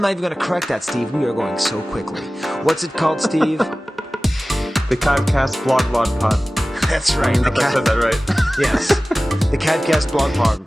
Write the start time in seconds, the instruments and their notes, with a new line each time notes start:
0.36 tine electric piano G3 C4 D4 F4 A4
0.62 clap
0.88 tine electric piano G3 C4 D4 F4 A4, clap
1.13 tine electric piano G3 C4 D4 F4 A4
1.39 tine electric piano G3 C4 D4 F4 A4
1.66 clap
2.43 tine electric piano G3 C4 D4 F4 A4, clap
2.69 clap
2.94 tine electric piano G3 C4 D4 F4 C5
3.62 tine electric piano G3 C4 D4 F4 D5
3.73 cross-stick
3.88 cross-stick
3.98 cross-stick
4.14 cross-stick
4.24 fm bass G1, kick, closed hi-hat, crash, tambourine
4.40 closed hi-hat
4.50 fm bass G1, tine electric piano G3 A#3 D4 F4 A4, open hi-hat, tambourine, high woodblock
4.76 kick, snare, clap, closed hi-hat, tambourine
4.91 closed hi-hat
5.01 fm bass G1, tine electric piano G3 A#3 D4 F4 A4, clap, open hi-hat, tambourine
5.17 fm bass G2, closed hi-hat, high woodblock
5.27 tine electric piano G3 A#3 D4 F4 A4, kick, closed hi-hat, tambourine
5.53 tine electric piano G3 A#3 D4 F4 A4, open hi-hat, tambourine
5.69 snare, closed hi-hat
5.79 kick, snare, clap, closed hi-hat, tambourine
5.95 closed hi-hat
6.05 fm bass C2, open hi-hat, tambourine
6.21 fm bass G2, snare, closed hi-hat
6.31 fm bass G1, kick, closed hi-hat, open hi-hat
6.46 closed hi-hat
6.57 fm bass G1, tine electric piano G3 A#3 D4 F4 A4, kick, clap, open hi-hat, tambourine, high woodblock
6.83 kick, snare, clap, closed hi-hat, tambourine
7.08 fm bass G1, tine electric piano G3 A#3 D4 F4 A#4, open hi-hat, tambourine
7.24 fm bass G2, closed hi-hat, high woodblock
7.34 kick, closed hi-hat, tambourine
7.60 tine electric piano G3 A#3 D4 F4 A4, open hi-hat, tambourine
7.76 closed hi-hat
7.86 kick, snare, clap, closed hi-hat, tambourine
8.02 closed hi-hat
8.12 fm bass G1, snare, open hi-hat, tambourine, high woodblock
8.27 fm bass G2, closed hi-hat
8.38 fm bass G1, kick, closed hi-hat, tambourine
8.53 closed hi-hat
8.63 fm bass G1, tine electric piano F3 C4 D4 E4 A4, open hi-hat, tambourine, high woodblock
8.90 kick, snare, clap, closed hi-hat, tambourine
9.05 closed hi-hat
9.15 fm bass G1, tine electric piano F3 C4 D4 E4 A4, clap, open hi-hat, tambourine
9.31 fm bass G2, closed hi-hat, high woodblock
9.41 tine electric piano F3 C4 D4 E4 A4, kick, closed hi-hat, tambourine
9.66 tine electric piano F3 C4 D4 E4 A4, open hi-hat, tambourine
9.83 snare, closed hi-hat
9.93 kick, snare, clap, closed hi-hat, tambourine
10.09 closed hi-hat
10.19 fm bass C2, open hi-hat, tambourine
10.34 fm bass G2, snare, closed hi-hat
10.45 fm bass G1, kick, closed hi-hat, open hi-hat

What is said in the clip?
not even going to correct that, Steve. We are going so quickly. What's it called, Steve? The 'Chive Cast Blog Lod Pod. That's I right. mean, the I said that right. yes. The Cavcast blog pod